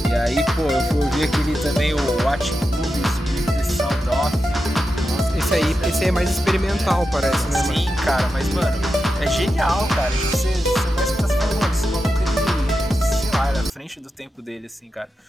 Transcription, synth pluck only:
\new Staff \with { instrumentName = "Synth pluck" } { \time 4/4 \key a \minor \tempo 4 = 140 f''8 r16 e''8 r16 f''8 r16 g''4. r16 | d''8 r16 b'8 r16 d''8 r16 e''4. r16 | e''8 r16 d''8 r16 e''8 r16 f''4. r16 | e''8 r16 d''8 r16 e''8 r16 f''4. r16 |
g''8 r16 e''8 r16 g''8 r16 a''4. r16 | e''8 r16 d''8 r16 e''8 r16 g''4. r16 | c''8 r16 b'8 r16 c''8 r16 d''4. r16 | e''8 r16 d''8 r16 e''8 r16 e''4. r16 | }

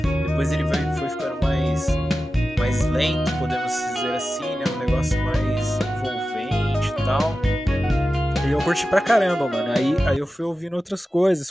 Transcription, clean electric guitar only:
\new Staff \with { instrumentName = "Clean electric guitar" } { \time 11/8 \key gis \dorian \tempo 4 = 130 cis'4 dis'4 eis'4 fis'4 eis'4 dis'8 | dis'4 eis'4 fis'4 gis'4 eis'4 dis'8 | dis'4 eis'4 fis'4 gis'4 eis'4 dis'8 | dis'4 eis'4 fis'4 gis'4 fis'4 eis'8 | }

